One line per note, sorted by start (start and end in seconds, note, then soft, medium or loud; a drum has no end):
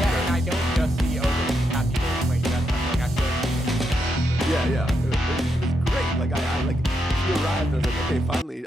0.03 0.19 E1 medium
0.03 0.26 E2 medium
0.03 0.27 B2 medium
0.03 0.27 E3 medium
0.03 kick loud
0.03 open hi-hat medium
0.27 0.43 E1 medium
0.27 0.49 E2 medium
0.27 0.49 B2 medium
0.27 open hi-hat medium
0.52 0.67 E1 medium
0.52 0.74 E2 medium
0.52 0.74 B2 loud
0.52 0.75 E3 medium
0.52 snare loud
0.52 open hi-hat medium
0.76 0.91 D2 medium
0.76 0.97 E2 medium
0.76 0.98 B2 medium
0.76 kick medium
0.76 open hi-hat medium
1.00 1.15 D2 medium
1.00 1.21 E2 medium
1.00 1.22 B2 medium
1.00 kick loud
1.00 open hi-hat medium
1.24 1.39 E1 medium
1.24 1.47 E2 medium
1.24 1.47 B2 medium
1.24 1.47 E3 loud
1.24 kick medium
1.24 open hi-hat medium
1.48 1.64 B1 medium
1.48 1.70 E2 medium
1.48 1.70 B2 medium
1.48 snare loud
1.48 open hi-hat medium
1.71 1.89 A1 medium
1.71 1.93 E2 medium
1.71 1.93 B2 medium
1.71 open hi-hat soft
1.96 2.12 E1 medium
1.96 2.19 E2 medium
1.96 2.20 B2 loud
1.96 2.20 E3 medium
1.96 kick loud
1.96 open hi-hat medium
2.20 2.36 E1 medium
2.20 2.42 E2 medium
2.20 2.43 B2 medium
2.20 open hi-hat medium
2.43 2.61 E1 medium
2.43 2.66 E2 medium
2.43 2.66 B2 medium
2.43 snare loud
2.43 open hi-hat medium
2.68 2.85 D2 medium
2.68 2.92 E2 medium
2.68 2.92 B2 loud
2.68 2.92 E3 loud
2.68 kick medium
2.68 open hi-hat medium
2.93 3.10 D2 medium
2.93 3.15 E2 medium
2.93 3.15 B2 medium
2.93 kick loud
2.93 open hi-hat medium
3.17 3.34 E1 medium
3.17 3.40 E2 medium
3.17 3.40 B2 medium
3.17 3.41 E3 medium
3.17 kick medium
3.17 open hi-hat medium
3.42 3.58 B1 medium
3.42 3.63 E2 medium
3.42 3.64 B2 medium
3.42 snare loud
3.42 open hi-hat medium
3.64 3.83 A1 medium
3.64 3.88 E2 medium
3.64 3.88 B2 medium
3.64 snare medium
3.80 snare medium
3.90 4.11 E1 medium
3.90 4.13 E2 medium
3.90 4.14 B2 medium
3.90 4.14 E3 medium
3.90 kick loud
3.90 crash medium
4.15 4.35 E1 medium
4.15 4.37 E2 medium
4.15 4.37 B2 medium
4.39 4.60 E1 medium
4.39 4.62 E2 medium
4.39 4.62 B2 medium
4.39 4.63 E3 medium
4.39 snare loud
4.39 open hi-hat soft
4.64 4.83 D2 medium
4.64 4.86 E2 medium
4.64 4.86 B2 medium
4.88 5.08 E1 medium
4.88 5.10 E2 medium
4.88 5.10 B2 medium
4.88 kick loud
4.88 open hi-hat soft
5.12 5.33 E1 medium
5.12 5.36 E2 medium
5.12 5.36 B2 medium
5.12 5.36 E3 medium
5.12 kick medium
5.37 5.58 E1 medium
5.37 5.60 E2 medium
5.37 5.60 B2 medium
5.37 snare loud
5.37 open hi-hat soft
5.62 5.81 E1 medium
5.62 5.84 E2 medium
5.62 5.85 B2 medium
5.86 6.07 E1 medium
5.86 6.10 E2 medium
5.86 6.10 B2 medium
5.86 6.10 E3 medium
5.86 kick medium
5.86 open hi-hat soft
6.10 6.30 E1 medium
6.10 6.34 E2 medium
6.10 6.34 B2 medium
6.35 6.54 E1 medium
6.35 6.58 E2 medium
6.35 6.59 B2 medium
6.35 6.59 E3 medium
6.35 snare loud
6.35 open hi-hat soft
6.60 6.79 D2 medium
6.60 6.82 E2 medium
6.60 6.83 B2 medium
6.85 7.05 F1 medium
6.85 7.08 F2 medium
6.85 7.08 C3 medium
6.85 7.09 F3 loud
6.85 kick loud
6.85 open hi-hat soft
7.09 7.30 F#1 medium
7.09 7.33 F2 medium
7.09 7.33 C3 medium
7.09 7.33 F3 medium
7.09 kick medium
7.34 7.53 G1 medium
7.34 7.58 G2 medium
7.34 7.58 D3 medium
7.34 7.58 G3 medium
7.34 snare loud
7.34 open hi-hat soft
7.59 7.78 D2 medium
7.59 7.82 G2 medium
7.59 7.82 D3 medium
7.84 8.03 E1 medium
7.84 8.07 E2 medium
7.84 8.07 B2 medium
7.84 8.07 E3 medium
7.84 kick loud
7.84 open hi-hat soft
8.08 8.27 E1 medium
8.08 8.31 E2 medium
8.08 8.31 B2 medium
8.33 8.42 E1 medium
8.33 8.42 E2 medium
8.33 8.42 B2 medium
8.33 8.42 E3 medium
8.33 snare loud
8.33 open hi-hat soft